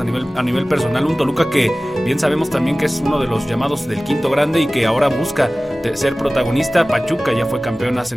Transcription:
nylon-string guitar
Already playing: E3 F#3 A4
0.08 C#4
0.23 F#3
0.38 C#4
0.52 F#3
0.66 C#4
0.79 D#3 A4
0.96 F#3
1.09 B3 B4
1.24 F#4
1.37 C#5
1.53 F#3
1.68 B3 B4
1.82 F#4
1.96 F#3 A4
2.10 B3
2.24 F#3
2.38 F#4
2.51 E3 E4
2.65 G#3
2.78 B3
2.91 G#3
3.05 G#4
3.20 B3
3.35 G#3
3.50 B3
3.64 G#3
3.80 B3
3.96 G#3
4.09 B3 A4
4.24 D3 B4
4.39 G#3
4.53 E4 C#5
4.68 G#4 E5
4.82 D5
4.98 G#3
5.11 E4 C#5
5.25 G#4
5.39 D4 B4
5.56 G#3
5.71 E4
5.86 G#4
6.01 C#3 C#5
6.16 A3
6.30 E4 D#5
6.45 A4 F#5
6.60 E5
6.76 A3
6.89 E4 D#5
7.04 A4
7.19 C#4 C#5
7.35 A3
7.50 E4
7.65 A4
7.79 A2 B4
7.95 A3

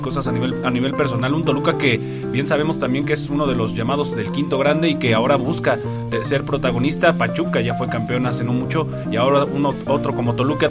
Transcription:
hollow-body jazz guitar
Already playing: C3 D3 E4 A#4 C5
0.10 E3
0.25 F3 C4 D#4 A4
0.52 A#4
0.64 C4
0.93 C5
1.04 C3
1.30 D#4
1.43 D#3 A4
1.70 D3 G4
1.83 C3 G3 E4
2.23 G3 E4
2.50 E4
2.63 G3 E4
2.91 E4
3.03 D3
3.30 E3
3.45 F3 C4 D#4 C5
3.85 F3
3.90 A4
4.12 A#4
4.25 F3 C5
4.52 D5
4.66 F3 D#5
4.94 D#4
5.05 A#2 A#3 D4 F4 A#4
5.31 F4
5.44 A#2 G4
5.72 G#4
5.84 A#2 A#4
6.12 C5
6.25 D3 D5
6.51 D#3
6.64 F3 C4 F4 A4 F5
6.91 A4
7.04 F3 C5
7.29 D5
7.45 F3 D#5
7.71 F5
7.85 D#3 F5
8.10 D3
8.25 C3 G3 D#4 A#4 D#5
8.52 A#4
8.65 C3
8.93 D#5
9.05 F3 C4 D#4 D#5
9.30 A4
9.46 G3 A#4
9.71 A3 C#5
9.86 A#2 A#3 D4 F4 D5
10.13 F4
10.26 A#2 G#4
10.51 C5
10.65 A#2

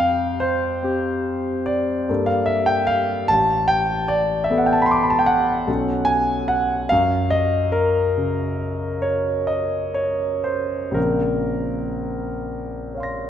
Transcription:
grand piano
Already playing: F2 G5
0.00 F5
0.40 C5
0.83 C4 G4
1.66 D5
2.09 G2 A#3 A4
2.26 F5
2.46 E5
2.66 G5
2.87 F5
3.28 A1 A5
3.68 G5
4.08 D5
4.44 E5
4.50 B3 A4
4.58 F#5
4.66 G5
4.73 A5
4.82 B5
4.86 C6
4.91 D6
4.97 C6
5.03 B5
5.10 A5
5.19 G5
5.26 F#5
5.67 B1 C#4 A4
6.05 G#5
6.48 F#5
6.89 F#2 F5
7.30 D#5
7.72 A#4
8.18 C#3
9.02 C#5
9.47 D#5
9.94 C#5
10.44 C5
10.91 A#1 C#3 F3 C4 A#4
12.94 C#5 F5
13.00 C6 A#6

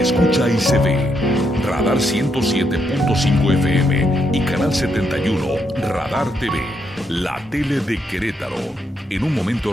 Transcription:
grand piano
Already playing: D#2 F#3 B3 D#4 B4 C#5
0.17 F#3 B3 D#4 A#4
0.66 C#2 C#5
1.22 G#3 B3 F4
1.79 G#3 B3 F4
2.41 G#3 B3 F4
3.00 F#1 F#5
3.24 C#2
3.49 F#2
3.75 C#3
4.02 F#3
4.29 A#3
4.59 C#4
4.88 F#4
5.18 A#4
5.49 C#5
5.82 F#5
6.14 A#5
6.48 C#6

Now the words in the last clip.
escucha y se ve. Radar 107.5 FM y Canal 71 Radar TV, la tele de Querétaro. En un momento